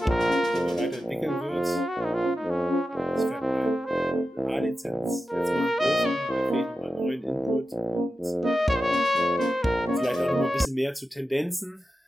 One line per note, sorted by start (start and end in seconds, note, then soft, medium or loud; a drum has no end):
0.01 0.32 A#1 loud
0.01 0.73 F4 medium
0.01 0.08 A4 medium
0.07 0.75 A#4 loud
0.07 kick loud
0.20 snare soft
0.30 0.41 F3 medium
0.30 0.40 C#4 medium
0.30 snare soft
0.43 snare soft
0.53 0.79 F2 medium
0.53 snare soft
0.67 snare soft
0.77 0.88 F3 medium
0.77 0.87 C#4 medium
0.77 snare soft
0.91 snare soft
1.01 1.27 A#1 medium
1.27 1.36 F3 medium
1.27 1.43 C#4 medium
1.27 1.36 C#4 soft
1.41 1.51 D#4 medium
1.49 1.77 F2 medium
1.49 1.90 F4 medium
1.75 1.84 F3 medium
1.75 1.84 C#4 medium
1.89 2.02 F#4 medium
1.96 2.23 A#1 medium
2.01 2.16 D#4 medium
2.01 2.06 F4 medium
2.14 2.35 F4 medium
2.23 2.32 F3 medium
2.23 2.32 C#4 soft
2.36 2.52 D#4 medium
2.44 2.71 F2 medium
2.50 2.88 C#4 medium
2.69 2.79 F3 medium
2.69 2.79 C#4 medium
2.89 2.98 C#4 medium
2.94 3.20 F1 medium
2.94 3.33 C4 medium
3.16 3.26 A3 medium
3.16 3.25 C4 medium
3.32 3.41 C#4 medium
3.42 3.68 C2 medium
3.42 3.87 C4 medium
3.64 3.73 A3 medium
3.64 3.74 C4 medium
3.86 4.15 F1 medium
3.86 4.11 C5 medium
4.11 4.21 A3 medium
4.11 4.22 C4 medium
4.37 4.63 C2 medium
4.59 4.68 A3 medium
4.59 4.70 C4 medium
4.84 5.10 A#1 medium
5.04 5.14 A#3 medium
5.04 5.17 C#4 medium
5.30 5.58 F2 medium
5.30 5.81 A#4 loud
5.55 5.64 A#3 medium
5.55 5.66 C#4 medium
5.79 6.07 A#1 loud
5.79 6.07 D#5 loud
5.99 6.10 A#3 medium
6.04 6.13 C#4 medium
6.04 6.32 C#5 loud
6.28 6.54 C2 medium
6.28 6.50 C5 medium
6.50 6.60 A#3 medium
6.50 6.62 C#4 medium
6.50 6.74 D#4 medium
6.75 7.01 F1 medium
6.97 7.07 A3 medium
6.97 7.10 C4 medium
7.24 7.51 C2 medium
7.46 7.56 A3 medium
7.46 7.57 C4 medium
7.71 7.98 A#1 medium
7.94 8.04 A#3 medium
7.94 8.06 C#4 medium
8.19 8.46 F2 medium
8.43 8.52 A#3 medium
8.43 8.53 C#4 medium
8.43 8.66 D#5 medium
8.68 8.95 A#1 loud
8.68 8.77 C#5 loud
8.68 kick loud
8.75 8.83 C5 medium
8.81 9.38 C#5 loud
8.90 9.03 A#3 soft
8.90 9.00 C#4 medium
8.90 snare soft
9.04 snare soft
9.15 9.43 F2 medium
9.15 snare soft
9.38 9.49 A#3 medium
9.38 9.49 C#4 medium
9.38 9.64 C5 medium
9.38 snare soft
9.63 9.91 A#1 medium
9.63 9.87 A#4 loud
9.63 kick loud
9.87 9.97 A#3 medium
9.87 9.98 C#4 medium
9.87 9.99 C#5 medium
9.97 10.10 D#5 medium
10.02 snare soft
10.08 10.38 F2 loud
10.08 10.17 C#5 medium
10.13 10.29 D#5 medium
10.13 snare soft
10.28 10.32 C#5 medium
10.28 10.41 D#5 medium
10.34 10.44 A#3 medium
10.34 10.46 C#4 medium
10.40 10.65 C#5 loud
10.60 10.65 F1 medium
10.60 kick medium